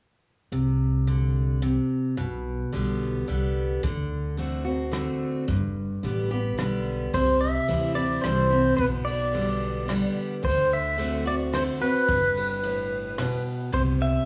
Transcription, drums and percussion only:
3.83 kick
4.93 cross-stick
5.49 kick
6.59 cross-stick
7.14 kick, ride
7.68 ride
8.24 cross-stick, ride
8.79 kick, ride
9.07 ride
9.34 ride
9.89 cross-stick, ride
10.44 kick, ride
10.99 ride
11.54 cross-stick, ride
12.09 kick, ride
12.36 ride
12.63 ride
13.18 cross-stick, ride
13.73 kick, ride

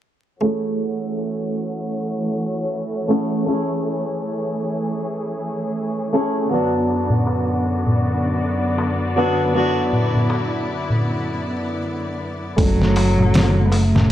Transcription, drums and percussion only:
7.10 darbuka dum
7.26 darbuka tek
7.86 darbuka dum
8.78 darbuka tek
9.93 darbuka dum
10.15 darbuka dum
10.30 darbuka tek
10.90 darbuka dum
12.58 kick, open hi-hat, darbuka tek
12.82 snare
12.96 open hi-hat, darbuka tek
13.18 darbuka tek, darbuka dum
13.34 snare, open hi-hat, darbuka tek
13.72 open hi-hat, darbuka tek
13.95 snare, darbuka tek, darbuka dum

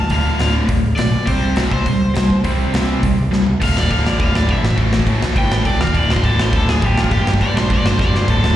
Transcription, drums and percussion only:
0.10 kick, open hi-hat
0.39 snare, open hi-hat
0.69 kick, open hi-hat
0.98 snare, open hi-hat
1.27 kick, open hi-hat
1.56 snare, open hi-hat
1.72 kick
1.86 kick, open hi-hat
2.15 snare, open hi-hat
2.30 kick
2.44 kick, open hi-hat
2.74 snare, open hi-hat
3.03 kick, open hi-hat
3.33 snare
3.46 floor tom
3.62 kick, crash
3.77 snare
3.83 kick
3.91 kick, crash
4.06 snare
4.20 kick, crash
4.35 snare
4.49 kick, crash
4.65 snare
4.70 kick
4.78 kick, crash
4.93 snare
5.00 kick
5.07 kick, crash
5.22 snare
5.36 kick, crash
5.52 snare
5.65 kick, crash
5.81 snare
5.87 kick
5.95 kick, crash
6.10 snare
6.16 kick
6.24 kick, crash
6.39 snare
6.53 kick, crash
6.69 snare
6.82 kick, crash
6.98 snare
7.04 kick
7.11 kick, crash
7.27 snare
7.34 kick
7.41 kick, crash
7.57 snare
7.70 kick, crash
7.86 snare
7.99 kick, snare
8.15 snare
8.28 kick, crash
8.44 snare
8.50 kick

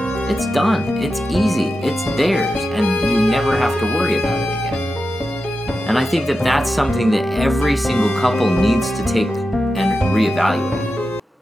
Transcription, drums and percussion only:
0.62 frame drum
1.34 frame drum
2.06 frame drum
2.79 frame drum
3.51 frame drum
4.23 frame drum
4.96 frame drum
5.20 frame drum
5.68 frame drum
6.41 frame drum
7.12 frame drum
7.84 frame drum
8.56 frame drum
9.29 frame drum
10.00 frame drum
10.72 frame drum

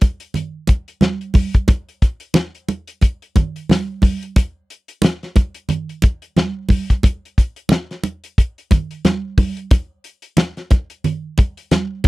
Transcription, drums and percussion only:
0.01 kick, closed hi-hat, muted conga
0.20 closed hi-hat
0.34 closed hi-hat, muted conga, low conga
0.67 kick, closed hi-hat, muted conga
0.88 closed hi-hat
1.01 snare, closed hi-hat, high conga
1.21 closed hi-hat
1.34 kick, open hi-hat, high conga
1.54 kick, closed hi-hat
1.68 kick, closed hi-hat, muted conga
1.89 closed hi-hat
2.02 kick, closed hi-hat
2.20 closed hi-hat
2.34 snare, closed hi-hat, high conga
2.55 closed hi-hat
2.69 closed hi-hat, muted conga
2.88 closed hi-hat
3.01 kick, closed hi-hat, muted conga
3.22 closed hi-hat
3.36 kick, closed hi-hat, muted conga, low conga
3.56 closed hi-hat
3.69 snare, closed hi-hat, high conga
4.02 kick, open hi-hat, high conga
4.23 closed hi-hat
4.36 kick, closed hi-hat, muted conga
4.70 closed hi-hat
4.88 closed hi-hat
5.02 snare, closed hi-hat, high conga
5.23 snare, closed hi-hat
5.36 kick, closed hi-hat, muted conga
5.55 closed hi-hat
5.69 closed hi-hat, muted conga, low conga
5.89 closed hi-hat
6.02 kick, closed hi-hat, muted conga
6.22 closed hi-hat
6.37 snare, closed hi-hat, high conga
6.69 kick, open hi-hat, high conga
6.90 kick, closed hi-hat
7.03 kick, closed hi-hat, muted conga
7.25 closed hi-hat
7.38 kick, closed hi-hat
7.56 closed hi-hat
7.69 snare, closed hi-hat, high conga
7.91 snare, closed hi-hat
8.03 closed hi-hat, muted conga
8.24 closed hi-hat
8.38 kick, closed hi-hat
8.58 closed hi-hat
8.71 kick, closed hi-hat, muted conga, low conga
8.91 closed hi-hat
9.05 snare, closed hi-hat, high conga
9.38 kick, open hi-hat, high conga
9.57 closed hi-hat
9.71 kick, closed hi-hat, muted conga
10.04 closed hi-hat
10.22 closed hi-hat
10.37 snare, closed hi-hat, high conga
10.57 snare, closed hi-hat
10.70 kick, closed hi-hat, muted conga
10.90 closed hi-hat
11.04 closed hi-hat, low conga
11.38 kick, closed hi-hat, muted conga
11.57 closed hi-hat
11.71 snare, closed hi-hat, high conga
12.04 open hi-hat, high conga

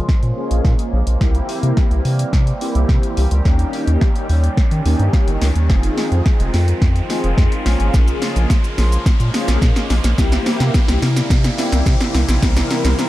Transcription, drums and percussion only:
0.09 kick, snare
0.23 closed hi-hat
0.51 closed hi-hat
0.65 kick, snare
0.79 closed hi-hat
1.07 closed hi-hat
1.21 kick, snare
1.35 closed hi-hat
1.49 open hi-hat
1.63 closed hi-hat
1.77 kick, snare
1.91 closed hi-hat
2.05 open hi-hat
2.19 closed hi-hat
2.33 kick, snare
2.47 closed hi-hat
2.61 open hi-hat
2.75 closed hi-hat
2.89 kick, snare
3.03 closed hi-hat
3.17 open hi-hat
3.31 closed hi-hat
3.45 kick, snare
3.59 closed hi-hat
3.73 open hi-hat
3.87 closed hi-hat
4.01 kick, snare
4.16 closed hi-hat
4.29 open hi-hat
4.44 closed hi-hat
4.57 kick, snare
4.71 closed hi-hat
4.86 open hi-hat
4.99 closed hi-hat
5.13 kick, snare
5.28 closed hi-hat
5.42 snare, open hi-hat
5.56 closed hi-hat
5.70 kick, snare
5.83 closed hi-hat
5.97 snare, open hi-hat
6.12 closed hi-hat
6.26 kick, snare
6.40 closed hi-hat
6.54 snare, open hi-hat
6.68 closed hi-hat
6.82 kick, snare
6.96 closed hi-hat
7.10 snare, open hi-hat
7.24 closed hi-hat
7.38 kick, snare
7.52 closed hi-hat
7.66 snare, open hi-hat
7.80 closed hi-hat
7.94 kick, snare, shaker
8.08 closed hi-hat, shaker
8.22 snare, open hi-hat, shaker
8.36 closed hi-hat, shaker
8.50 kick, snare, shaker
8.64 closed hi-hat, shaker
8.78 snare, open hi-hat, shaker
8.92 closed hi-hat, shaker
9.06 kick, snare, shaker
9.20 closed hi-hat, shaker
9.34 snare, open hi-hat, shaker
9.48 snare, closed hi-hat, shaker
9.62 kick, snare, shaker
9.76 snare, closed hi-hat, shaker
9.90 snare, open hi-hat, shaker
10.04 snare, closed hi-hat, shaker
10.18 kick, snare, shaker
10.32 snare, closed hi-hat, shaker
10.46 snare, open hi-hat, shaker
10.60 snare, closed hi-hat, shaker
10.74 kick, snare, shaker
10.88 snare, closed hi-hat, shaker
11.02 snare, open hi-hat, shaker
11.16 snare, closed hi-hat, shaker
11.30 kick, snare, shaker
11.44 snare, closed hi-hat, shaker
11.58 snare, open hi-hat, shaker
11.72 snare, closed hi-hat, shaker
11.86 kick, snare, shaker
12.00 snare, closed hi-hat, shaker
12.14 snare, open hi-hat, shaker
12.28 snare, closed hi-hat, shaker
12.42 kick, snare, shaker
12.56 snare, closed hi-hat, shaker
12.70 snare, open hi-hat, shaker
12.85 snare, closed hi-hat, shaker
12.99 snare, shaker

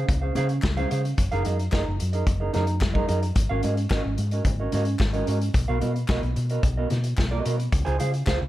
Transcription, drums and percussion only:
0.09 kick, closed hi-hat, muted conga, low conga
0.35 closed hi-hat, muted conga, low conga
0.49 closed hi-hat
0.62 kick, snare, clap, high conga
0.77 closed hi-hat, high conga
0.91 closed hi-hat
1.05 closed hi-hat
1.17 kick, closed hi-hat, muted conga
1.32 closed hi-hat
1.45 closed hi-hat, muted conga
1.59 closed hi-hat
1.72 kick, snare, clap, high conga
2.00 closed hi-hat
2.13 closed hi-hat
2.27 kick, closed hi-hat, muted conga
2.54 snare, closed hi-hat, muted conga, low conga
2.67 closed hi-hat
2.81 kick, snare, clap, high conga
2.95 kick, high conga
3.09 closed hi-hat
3.23 closed hi-hat
3.35 kick, closed hi-hat, muted conga
3.63 closed hi-hat, muted conga
3.77 closed hi-hat
3.90 kick, snare, clap, high conga
4.18 closed hi-hat
4.31 closed hi-hat
4.45 kick, closed hi-hat, muted conga, low conga
4.72 closed hi-hat, muted conga, low conga
4.85 closed hi-hat
4.99 kick, snare, clap, high conga
5.13 closed hi-hat, high conga
5.27 closed hi-hat
5.41 closed hi-hat
5.54 kick, closed hi-hat, muted conga
5.81 closed hi-hat, muted conga
5.96 closed hi-hat
6.08 kick, snare, clap, high conga
6.23 closed hi-hat
6.36 closed hi-hat
6.49 closed hi-hat
6.63 kick, closed hi-hat
6.90 snare, closed hi-hat, muted conga, low conga
7.04 closed hi-hat
7.17 kick, snare, clap, high conga
7.32 high conga
7.45 closed hi-hat
7.60 closed hi-hat
7.72 kick, closed hi-hat, muted conga
7.86 closed hi-hat
8.00 closed hi-hat, muted conga
8.14 closed hi-hat
8.26 kick, snare, clap, high conga

